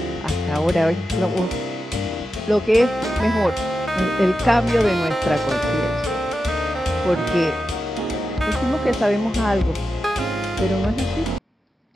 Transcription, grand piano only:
0.00 0.12 F3 medium
0.00 0.13 C4 medium
0.00 0.13 D4 medium
0.00 0.13 E4 medium
0.00 0.13 G4 medium
1.38 1.90 G3 medium
1.38 1.90 C4 medium
1.38 1.90 D4 medium
1.38 1.90 E4 medium
1.38 1.91 A#4 medium
3.02 3.54 A3 medium
3.02 3.55 C4 soft
3.02 3.55 E4 soft
3.02 3.55 F4 medium
3.02 3.55 G4 medium
3.99 4.23 A#3 medium
3.99 4.24 C4 medium
3.99 4.24 D4 medium
3.99 4.24 D#4 medium
3.99 4.24 G4 medium
5.63 5.88 A#3 medium
5.63 5.88 C4 medium
5.63 5.88 D4 medium
5.63 5.88 F4 medium
5.63 5.88 A4 medium
7.15 7.27 A#3 medium
7.15 7.27 C#4 medium
7.15 7.27 D#4 medium
7.15 7.27 F4 medium
7.15 7.27 F#4 medium
7.97 8.49 A#3 medium
7.97 8.49 C4 medium
7.97 8.49 D#4 medium
7.97 8.49 F#4 medium
7.97 8.50 G#4 medium
8.80 8.92 C4 medium
8.80 8.92 C#4 soft
8.80 8.92 D#4 medium
8.80 8.92 F4 soft
8.80 8.92 G#4 medium
10.17 10.58 C4 medium
10.17 10.58 C#4 medium
10.17 10.58 D#4 medium
10.17 10.57 F4 medium
10.17 10.58 G#4 medium
10.58 10.82 G3 medium
10.58 10.82 A#3 medium
10.58 10.83 D4 medium
10.58 10.83 F4 medium
10.58 10.83 A4 medium
11.26 11.38 E3 medium
11.26 11.38 A#3 medium
11.26 11.38 C4 medium
11.26 11.38 D4 medium
11.26 11.38 E4 medium

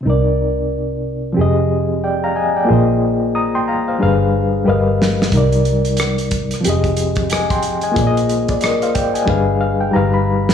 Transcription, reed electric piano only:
0.01 1.32 C3 medium
0.01 1.33 C4 medium
0.05 1.34 D#4 medium
0.05 1.35 A#4 soft
0.10 1.36 D5 medium
1.32 2.64 F3 medium
1.32 2.65 C4 medium
1.37 2.66 G4 medium
1.37 2.67 G#4 medium
1.41 2.03 D#5 medium
2.04 2.22 D5 soft
2.04 2.22 G5 soft
2.24 2.36 F5 soft
2.24 2.35 A#5 medium
2.36 2.55 D#5 soft
2.36 2.54 G#5 medium
2.56 2.87 D5 soft
2.56 2.87 G5 medium
2.65 3.96 A#3 medium
2.65 3.97 F4 medium
2.69 3.98 G#4 medium
2.69 3.34 C5 medium
2.73 3.35 D#5 medium
3.35 3.54 A#5 soft
3.35 3.53 D#6 medium
3.55 3.67 G5 soft
3.55 3.67 C6 medium
3.68 3.87 F5 soft
3.68 3.86 A#5 medium
3.88 4.19 C5 soft
3.88 4.01 F5 medium
3.99 4.64 G3 medium
3.99 4.66 D4 medium
3.99 4.66 G#4 medium
3.99 4.66 B4 medium
3.99 4.67 F5 medium
4.65 5.29 G3 medium
4.65 5.32 G4 medium
4.65 5.32 A#4 medium
4.65 5.33 B4 medium
4.65 5.33 D#5 medium
4.70 5.34 F5 medium
5.29 6.59 C3 medium
5.29 6.60 G3 medium
5.33 6.62 D#4 medium
5.33 6.63 A#4 medium
5.37 6.64 D5 medium
6.61 7.91 F3 medium
6.61 7.92 C4 medium
6.65 7.94 G4 medium
6.65 7.95 G#4 medium
6.70 7.31 D#5 medium
7.32 7.50 D#5 soft
7.32 7.50 G#5 medium
7.51 7.82 G5 soft
7.51 7.81 C6 medium
7.83 8.06 D#5 soft
7.83 8.14 G#5 medium
7.92 9.23 A#3 medium
7.92 9.24 F4 medium
7.96 8.28 G#4 medium
7.96 8.29 C5 medium
8.01 8.06 D5 medium
8.07 8.34 D#5 medium
8.50 8.62 G#4 soft
8.50 8.62 D5 medium
8.62 8.81 A#4 soft
8.62 8.81 D#5 medium
8.83 8.95 C5 medium
8.83 8.95 F5 medium
8.95 9.14 D5 medium
8.95 9.13 G5 medium
9.14 9.46 D#5 soft
9.14 9.46 G#5 soft
9.25 9.90 G3 medium
9.25 9.93 D4 medium
9.25 9.93 G#4 medium
9.25 9.94 B4 medium
9.30 9.60 F5 medium
9.61 9.79 F5 medium
9.81 9.93 G5 medium
9.91 10.53 G3 medium
9.91 10.53 D#4 medium
9.91 10.53 G4 medium
9.91 10.53 B4 medium
9.91 10.12 A#5 medium
9.96 10.53 F5 medium
10.14 10.53 B5 medium

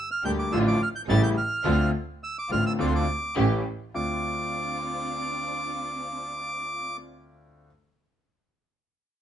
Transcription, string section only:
0.24 0.48 A#3 medium
0.24 0.48 D4 soft
0.24 0.48 G4 medium
0.52 0.76 A3 medium
0.52 0.76 D4 medium
0.52 0.76 F4 medium
1.08 1.32 A3 medium
1.08 1.32 C#4 medium
1.08 1.33 G4 medium
1.65 1.89 C4 medium
1.65 1.89 D4 medium
1.65 1.89 F4 medium
2.50 2.74 C4 medium
2.50 2.74 D4 soft
2.50 2.74 F4 medium
2.79 3.03 C4 medium
2.79 3.03 D4 medium
2.79 3.03 F4 medium
3.36 3.61 A3 medium
3.36 3.61 C#4 medium
3.36 3.61 G4 medium
3.94 6.96 C4 medium
3.94 6.97 D4 medium
3.94 6.96 F4 medium

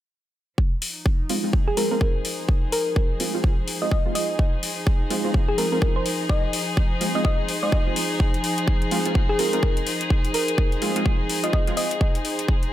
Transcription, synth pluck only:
1.68 1.75 G#4 medium
1.77 1.86 A#4 medium
1.91 1.97 A#4 medium
2.72 2.89 A#4 medium
3.82 3.88 D#5 medium
3.91 4.00 D#5 medium
4.15 4.53 D#5 medium
5.48 5.56 G#4 medium
5.58 5.67 A#4 medium
5.72 5.78 A#4 medium
5.96 6.10 C5 medium
6.29 6.46 D#5 medium
7.15 7.21 D#5 medium
7.25 7.34 D#5 medium
7.63 8.10 D#5 medium
9.29 9.37 G#4 medium
9.39 9.48 A#4 medium
9.53 9.59 A#4 medium
10.34 10.51 A#4 medium
11.44 11.50 D#5 medium
11.53 11.62 D#5 medium
11.77 12.15 D#5 medium

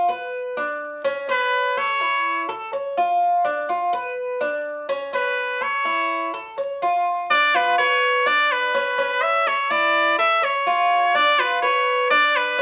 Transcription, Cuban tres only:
0.09 0.55 B4 medium
0.57 1.03 D4 medium
1.05 1.28 C#4 medium
1.29 1.75 C#4 medium
1.77 2.00 A4 medium
2.01 2.47 E4 medium
2.49 2.72 A4 medium
2.73 2.96 C#5 medium
2.97 3.44 F4 medium
3.45 3.68 D4 medium
3.69 3.92 F4 medium
3.93 4.39 B4 medium
4.41 4.87 D4 medium
4.89 5.12 C#4 loud
5.13 5.60 C#4 medium
5.61 5.84 A4 medium
5.85 6.32 E4 medium
6.34 6.57 A4 medium
6.58 6.81 C#5 medium
6.82 7.28 F4 medium
7.30 7.53 D4 medium
7.54 7.77 F4 medium
7.79 8.25 B4 medium
8.26 8.73 D4 medium
8.74 8.97 C#4 medium
8.98 9.45 C#4 medium
9.47 9.70 A4 medium
9.71 10.17 E4 medium
10.19 10.42 A4 medium
10.42 10.66 C#5 medium
10.67 11.13 F4 medium
11.15 11.38 D4 medium
11.38 11.62 F4 medium
11.63 12.09 B4 medium
12.11 12.57 D4 medium
12.59 12.62 C#4 medium

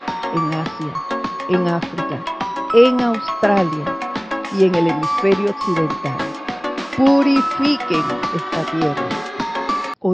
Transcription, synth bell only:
0.08 0.38 A#5 medium
0.37 0.97 D6 loud
0.95 1.22 C#6 medium
1.24 1.78 C#6 medium
2.41 2.71 B5 medium
2.70 3.30 E6 loud
3.29 3.56 C#6 medium
3.57 4.12 C#6 medium
4.74 4.87 A5 medium
5.03 5.63 D6 loud
5.61 5.89 C#6 medium
5.90 6.44 C#6 medium
7.07 7.20 B5 medium
7.36 7.96 E6 loud
7.94 8.07 D6 medium
8.24 8.78 D6 medium
9.40 9.70 A#5 loud
9.69 9.94 D6 loud

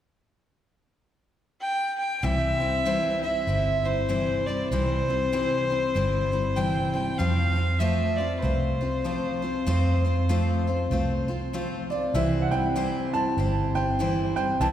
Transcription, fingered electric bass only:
2.23 3.12 C2 medium
3.47 4.36 G1 medium
4.71 5.61 C2 medium
5.95 6.85 G1 medium
7.19 8.09 F2 medium
8.43 9.32 C2 medium
9.67 10.56 F2 medium
10.90 11.79 C2 medium
12.14 13.03 C2 medium
13.37 14.26 G1 medium
14.60 14.72 C2 medium

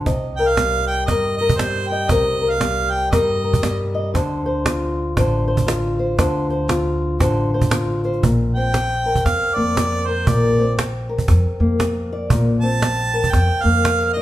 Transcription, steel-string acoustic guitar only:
0.06 2.08 C3 medium
0.06 1.90 D#5 medium
0.39 1.10 A#4 soft
0.58 1.09 G3 medium
1.10 1.59 G3 medium
1.10 1.40 A#4 medium
1.41 2.09 A#4 soft
1.61 2.59 G3 medium
1.92 2.09 D#5 medium
2.10 4.12 C3 medium
2.10 2.40 A#4 soft
2.41 3.12 A#4 soft
2.60 3.11 G3 medium
3.12 3.63 G3 medium
3.12 3.43 A#4 medium
3.44 4.13 A#4 soft
3.64 4.15 G3 medium
3.94 4.13 D#5 medium
4.14 5.17 D3 medium
4.14 4.45 C5 medium
4.46 5.18 C5 medium
4.65 5.66 F4 medium
5.17 6.17 D3 medium
5.17 5.47 C5 medium
5.48 5.99 C5 medium
5.66 6.69 F4 medium
5.99 6.19 C5 medium
6.19 7.20 D3 medium
6.19 6.49 C5 medium
6.50 7.20 C5 medium
6.69 7.71 F4 medium
7.21 8.23 D3 medium
7.21 7.52 C5 medium
7.54 8.03 C5 medium
7.72 8.21 F4 medium
8.05 8.22 C5 medium
8.24 8.74 A#2 medium
8.57 10.58 C4 soft
8.74 muted steel-string acoustic guitar stroke medium
9.06 10.08 A#4 medium
9.57 10.61 A#3 soft
9.77 muted steel-string acoustic guitar stroke medium
10.08 10.61 A#4 medium
10.28 10.78 A#2 medium
10.58 12.63 C4 soft
10.78 muted steel-string acoustic guitar stroke medium
11.09 12.66 A#4 soft
11.60 12.66 A#3 medium
11.81 muted steel-string acoustic guitar stroke medium
12.13 12.66 D5 medium
12.32 12.82 A#2 medium
12.63 14.21 C4 soft
12.83 muted steel-string acoustic guitar stroke medium
13.14 14.21 A#4 medium
13.64 14.21 A#3 medium
13.84 muted steel-string acoustic guitar stroke medium
14.17 14.21 D5 medium

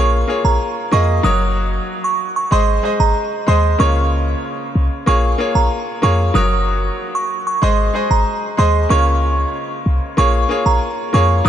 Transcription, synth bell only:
0.45 0.58 A#5 medium
0.93 1.06 C#6 medium
1.24 1.69 D#6 loud
2.04 2.17 C#6 medium
2.36 2.49 C#6 medium
2.52 2.65 C6 medium
3.00 3.13 A#5 medium
3.48 3.61 C6 medium
3.80 4.25 C#6 loud
5.07 5.21 C#6 loud
5.55 5.68 A#5 medium
6.03 6.16 C#6 medium
6.35 6.80 D#6 loud
7.15 7.28 C#6 medium
7.47 7.60 C#6 medium
7.63 7.76 C6 medium
8.11 8.24 A#5 medium
8.59 8.72 C6 medium
8.90 9.35 C#6 loud
10.18 10.31 C#6 loud
10.66 10.79 A#5 medium
11.14 11.27 C#6 medium

